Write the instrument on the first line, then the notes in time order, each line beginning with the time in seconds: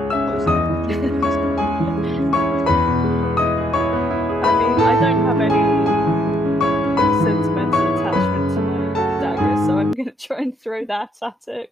grand piano
Already playing: C#2 G#2 G#3 C#4 G#4 C#5 E5 F#5 G#5 E6 F#6 G#6
0.10 C#4 E5 E6
0.33 G#3
0.46 E2 D#5 D#6
0.69 E3
0.89 G#3
1.10 C#4
1.22 E4 C#5 C#6
1.43 C#4
1.58 G#3 G#4 G#5
1.80 E3
1.97 G#3
2.17 C#4
2.33 E4 C#5 C#6
2.51 C#4
2.66 E2 B4 B5
2.87 B2
3.04 G#3
3.23 B3
3.37 D#5 D#6
3.41 E4
3.58 G#4
3.74 E4 C#5 C#6
3.93 B3
4.11 E4
4.29 G#4
4.44 E4 B4 B5
4.65 B3
4.77 A2 A4 A5
5.00 E3
5.17 G#3
5.35 C#4
5.50 E4 G#4 G#5
5.72 C#4
5.86 G#3 G#4 G#5
6.07 E3
6.27 G#3
6.45 C#4
6.61 E4 C#5 C#6
6.83 C#4
6.97 G#2 B4 B5
7.20 E3
7.38 G#3
7.57 B3
7.73 E4 C#5 C#6
7.97 G#4
8.12 F#2 B4 B5
8.36 C#3
8.57 A3
8.78 C#4
8.95 F#4 A4 A5
9.19 C#4
9.37 G#2 G#4 G#5
9.62 D#3
9.85 G#3